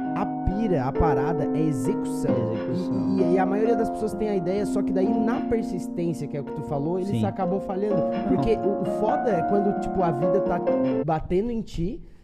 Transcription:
0.00 2.26 C3 soft
0.00 0.94 F#5 medium
0.05 0.77 D#3 soft
0.51 1.23 C4 soft
0.95 1.67 D#4 soft
0.95 1.85 A4 medium
1.38 2.12 C4 soft
1.84 2.31 D#3 soft
1.84 2.30 A#4 medium
2.28 5.03 F2 soft
2.28 3.20 C5 medium
2.74 3.48 C3 soft
3.18 3.95 F3 soft
3.18 3.66 D#5 medium
3.65 4.42 C4 soft
3.65 5.07 F5 medium
4.12 4.88 F3 soft
4.61 5.08 C3 soft
5.03 7.85 A#2 soft
5.03 7.86 F3 soft
5.03 7.86 A#3 soft
5.03 7.87 C4 soft
5.03 6.45 A#4 medium
6.47 7.43 A#4 medium
7.43 7.91 C5 soft
7.90 10.63 A#2 medium
7.90 8.83 C#5 medium
8.16 8.52 F3 soft
8.40 8.76 F4 soft
8.63 8.99 C#4 soft
8.85 9.22 F3 soft
8.85 9.07 D#5 medium
9.08 9.44 F4 soft
9.08 9.31 F#5 medium
9.30 9.54 D#4 soft
9.30 10.22 F5 medium
9.54 9.91 F4 soft
9.77 10.13 F3 soft
10.00 10.36 F4 soft
10.22 10.59 C#4 soft
10.22 10.45 C#5 medium
10.45 10.68 F3 soft
10.45 10.68 A#4 medium
10.67 11.04 C3 medium
10.67 10.90 C5 medium
10.91 11.04 C4 soft
10.91 11.04 A4 medium

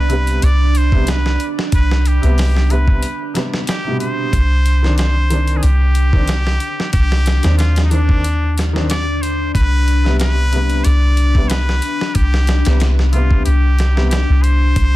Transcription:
0.00 0.39 C2 medium
0.00 4.31 D4 medium
0.00 0.45 B4 loud
0.09 0.40 C3 medium
0.09 0.41 G3 medium
0.09 0.42 B3 medium
0.09 closed hi-hat medium
0.27 closed hi-hat soft
0.42 1.37 C2 medium
0.42 0.79 D5 loud
0.42 closed hi-hat medium
0.75 1.11 C5 medium
0.75 closed hi-hat medium
0.92 1.10 C3 medium
0.92 1.11 G3 medium
0.92 1.12 B3 medium
0.92 kick loud
1.07 1.47 B4 loud
1.07 snare loud
1.07 closed hi-hat medium
1.26 snare soft
1.40 closed hi-hat medium
1.59 snare medium
1.72 2.19 C2 loud
1.72 2.09 B4 loud
1.72 kick loud
1.72 closed hi-hat medium
1.91 snare medium
2.06 2.73 G4 medium
2.06 closed hi-hat medium
2.21 3.03 C2 medium
2.21 2.52 C3 medium
2.21 2.53 G3 medium
2.21 2.54 B3 loud
2.21 closed hi-hat soft
2.38 snare loud
2.38 open hi-hat medium
2.57 snare soft
2.69 3.00 C3 medium
2.69 3.01 G3 medium
2.69 3.02 B3 medium
2.69 3.36 B4 medium
2.69 closed hi-hat medium
2.88 kick loud
3.03 closed hi-hat medium
3.34 3.55 C3 medium
3.34 3.56 G3 medium
3.34 3.57 B3 medium
3.34 snare medium
3.34 closed hi-hat medium
3.54 snare soft
3.67 3.98 G4 loud
3.67 snare loud
3.67 closed hi-hat medium
3.84 4.32 B2 medium
3.84 4.31 C3 medium
3.84 4.31 G3 medium
4.00 4.94 C5 loud
4.00 closed hi-hat medium
4.33 5.61 C2 loud
4.33 14.75 D4 medium
4.33 kick loud
4.33 closed hi-hat medium
4.66 closed hi-hat medium
4.83 5.13 D#3 medium
4.83 5.14 C4 medium
4.83 5.15 D4 loud
4.83 snare soft
4.97 5.58 C5 loud
4.97 snare loud
4.97 closed hi-hat medium
5.30 5.61 D#3 medium
5.30 5.62 C4 medium
5.30 5.63 D4 medium
5.30 closed hi-hat medium
5.47 closed hi-hat soft
5.57 5.65 G#4 medium
5.63 6.58 C2 medium
5.63 6.92 G4 loud
5.63 closed hi-hat medium
5.95 closed hi-hat medium
6.13 6.31 D#3 medium
6.13 6.32 C4 medium
6.13 6.33 D4 loud
6.13 kick loud
6.28 snare loud
6.28 closed hi-hat medium
6.47 snare soft
6.60 closed hi-hat medium
6.80 snare medium
6.93 7.40 C2 medium
6.93 7.54 G4 loud
6.93 kick loud
6.93 closed hi-hat medium
7.12 snare medium
7.26 snare loud
7.26 closed hi-hat medium
7.43 9.52 D#2 medium
7.43 7.74 D#3 medium
7.43 7.75 C4 medium
7.43 7.76 D4 loud
7.43 snare loud
7.43 closed hi-hat medium
7.58 7.83 F4 loud
7.58 snare loud
7.58 closed hi-hat medium
7.76 snare loud
7.76 closed hi-hat medium
7.84 7.92 D#4 medium
7.91 8.22 D#3 medium
7.91 8.23 C4 medium
7.91 8.62 D4 loud
7.91 8.24 D4 medium
7.91 closed hi-hat medium
8.09 kick medium
8.24 closed hi-hat medium
8.58 snare medium
8.58 closed hi-hat medium
8.73 8.92 D#3 loud
8.73 8.93 C4 medium
8.73 8.94 D4 loud
8.73 snare soft
8.89 9.23 D5 loud
8.89 snare loud
8.89 closed hi-hat medium
9.22 9.54 C5 loud
9.22 closed hi-hat medium
9.54 10.82 C2 loud
9.54 10.16 B4 loud
9.54 kick loud
9.54 closed hi-hat medium
9.88 closed hi-hat medium
10.04 10.35 C3 medium
10.04 10.36 G3 medium
10.04 snare soft
10.08 10.37 B3 loud
10.19 10.86 B4 loud
10.19 snare loud
10.19 closed hi-hat medium
10.52 10.83 C3 medium
10.52 10.84 G3 medium
10.52 closed hi-hat medium
10.56 10.85 B3 medium
10.70 closed hi-hat soft
10.84 11.80 C2 medium
10.84 11.51 D5 loud
10.84 closed hi-hat medium
11.17 closed hi-hat medium
11.35 11.53 C3 medium
11.35 11.54 G3 medium
11.35 11.55 B3 loud
11.35 kick medium
11.49 12.17 B4 loud
11.49 snare loud
11.49 closed hi-hat medium
11.69 snare soft
11.82 closed hi-hat medium
12.01 snare medium
12.15 12.62 C2 medium
12.15 12.87 G4 loud
12.15 kick loud
12.15 closed hi-hat medium
12.34 snare medium
12.47 snare loud
12.47 closed hi-hat medium
12.65 13.46 C2 medium
12.65 12.96 C3 medium
12.65 12.97 G3 medium
12.65 snare loud
12.65 closed hi-hat medium
12.69 12.98 B3 loud
12.80 snare loud
12.80 closed hi-hat medium
12.99 snare soft
13.12 13.44 C3 medium
13.12 13.45 G3 medium
13.12 13.45 B3 medium
13.12 13.43 F4 medium
13.12 closed hi-hat medium
13.31 kick loud
13.45 14.26 C2 medium
13.45 14.07 G4 loud
13.45 closed hi-hat medium
13.79 snare medium
13.79 closed hi-hat medium
13.95 14.14 C3 medium
13.95 14.15 G3 medium
13.95 14.16 B3 loud
13.95 snare soft
14.09 14.44 G4 loud
14.09 snare loud
14.09 closed hi-hat medium
14.30 14.74 C2 loud
14.43 14.96 C5 loud
14.43 closed hi-hat medium
14.76 14.96 C2 medium
14.76 kick loud
14.76 closed hi-hat medium

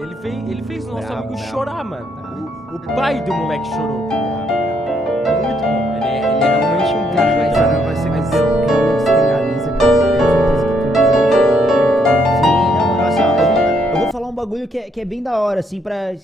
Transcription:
0.00 0.20 A1 soft
0.00 1.56 A3 medium
0.00 0.26 D5 soft
0.00 0.27 F5 soft
0.00 0.27 A5 soft
0.00 0.27 D6 soft
0.00 0.27 F6 soft
0.24 2.87 A1 soft
0.46 0.82 E2 soft
0.69 1.04 A4 soft
0.91 1.26 C#5 soft
1.13 1.48 E5 soft
1.33 1.70 A5 soft
1.56 1.92 C#6 soft
1.79 2.15 E6 soft
2.01 2.37 C#6 soft
2.24 2.60 E6 soft
2.47 2.82 C#6 soft
2.68 2.90 E6 soft
2.86 5.21 D2 medium
2.86 3.29 D5 medium
2.86 3.31 F5 medium
3.30 3.96 A2 soft
3.30 3.69 G5 medium
3.30 3.72 A#5 medium
3.72 4.35 A3 soft
3.72 4.09 F5 medium
3.72 4.12 A5 medium
4.10 4.74 D4 soft
4.10 4.48 E5 medium
4.10 4.50 G5 medium
4.49 5.11 F4 soft
4.49 4.86 D5 medium
4.49 4.88 F5 medium
4.86 5.50 D4 soft
4.86 5.06 C5 medium
4.86 5.07 E5 medium
5.06 5.25 A#4 medium
5.06 5.26 D5 medium
5.25 7.53 D2 medium
5.25 5.45 C5 medium
5.25 5.44 E5 loud
5.44 5.64 E5 medium
5.44 5.64 G5 medium
5.63 6.27 A2 soft
5.63 6.01 D5 medium
5.63 6.03 F5 medium
6.01 6.66 A3 medium
6.01 6.21 E5 medium
6.01 6.22 G5 medium
6.22 6.42 C5 medium
6.22 6.43 E5 medium
6.41 7.05 D4 medium
6.41 6.61 D5 medium
6.41 6.61 F5 loud
6.62 6.81 F5 medium
6.62 6.81 A5 loud
6.79 7.42 F4 medium
6.79 7.16 E5 medium
6.79 7.18 G5 loud
7.17 7.57 D4 medium
7.17 7.54 D5 medium
7.17 7.56 F5 loud
7.54 9.77 E1 medium
7.54 9.77 E2 medium
7.54 8.28 C#5 medium
7.54 8.31 E5 loud
7.96 8.55 E3 medium
8.32 8.93 A3 medium
8.32 8.68 A#4 medium
8.32 8.70 D5 loud
8.68 9.29 C#4 medium
8.68 9.04 A4 medium
8.68 9.05 C#5 loud
9.06 9.67 G4 medium
9.06 9.78 C#5 medium
9.06 9.82 E5 loud
9.44 10.05 C#4 medium
9.80 12.03 E2 medium
9.80 9.99 A#4 loud
9.80 10.00 D5 loud
10.01 10.20 G4 medium
10.01 10.20 A#4 medium
10.19 10.81 E3 medium
10.19 10.92 A4 medium
10.19 10.95 C#5 loud
10.58 11.18 A3 medium
10.95 11.56 C#4 medium
10.95 11.11 C#5 medium
10.95 11.14 E5 loud
11.13 11.32 A4 medium
11.13 11.32 C#5 loud
11.32 11.93 G4 medium
11.32 11.68 A#4 medium
11.32 11.70 D5 loud
11.69 12.07 C#4 medium
11.69 12.05 A4 medium
11.69 12.07 C#5 loud
12.05 14.11 F1 medium
12.05 14.11 F2 medium
12.05 12.24 D5 medium
12.05 12.25 F5 loud
12.25 12.43 F5 medium
12.25 12.44 A5 loud
12.43 13.04 F3 medium
12.43 12.79 G5 medium
12.43 12.81 A#5 loud
12.80 13.42 A3 medium
12.80 12.97 F5 medium
12.80 12.99 A5 loud
12.98 13.18 D5 medium
12.98 13.18 F5 medium
13.17 13.81 D4 medium
13.17 13.36 E5 medium
13.17 13.37 G5 loud
13.38 13.56 C5 medium
13.38 13.57 E5 loud
13.56 14.11 F4 medium
13.56 13.94 D5 medium
13.56 13.96 F5 loud
13.95 14.11 D4 medium
13.95 14.11 E5 medium
13.95 14.11 G5 loud

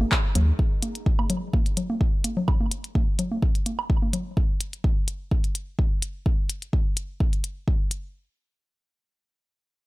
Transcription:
0.00 0.59 G#4 medium
0.00 0.59 D#5 medium
0.00 0.59 A#5 medium
0.00 high conga soft
0.12 kick loud
0.12 clap medium
0.12 high woodblock medium
0.35 0.52 D#2 medium
0.35 closed hi-hat medium
0.35 high conga soft
0.35 low conga medium
0.59 kick loud
0.82 closed hi-hat medium
0.82 high conga soft
0.95 closed hi-hat soft
1.06 kick loud
1.19 high conga soft
1.19 high woodblock medium
1.30 closed hi-hat medium
1.30 low conga medium
1.53 kick loud
1.53 high conga soft
1.66 closed hi-hat soft
1.77 closed hi-hat medium
1.77 low conga medium
1.90 high conga soft
2.01 kick loud
2.24 closed hi-hat medium
2.24 high conga soft
2.37 low conga medium
2.48 kick loud
2.48 high woodblock medium
2.61 high conga soft
2.71 closed hi-hat medium
2.84 closed hi-hat soft
2.95 kick loud
2.95 high conga soft
3.19 closed hi-hat medium
3.19 low conga medium
3.32 high conga soft
3.42 kick loud
3.55 closed hi-hat soft
3.66 closed hi-hat medium
3.66 high conga soft
3.79 high woodblock medium
3.90 kick loud
4.02 high conga soft
4.13 closed hi-hat medium
4.13 low conga medium
4.37 kick loud
4.61 closed hi-hat medium
4.73 closed hi-hat soft
4.84 kick loud
5.08 closed hi-hat medium
5.31 kick loud
5.44 closed hi-hat soft
5.55 closed hi-hat medium
5.79 kick loud
6.02 closed hi-hat medium
6.26 kick loud
6.50 closed hi-hat medium
6.62 closed hi-hat soft
6.73 kick loud
6.97 closed hi-hat medium
7.20 kick loud
7.33 closed hi-hat soft
7.44 closed hi-hat medium
7.68 kick loud
7.91 closed hi-hat medium

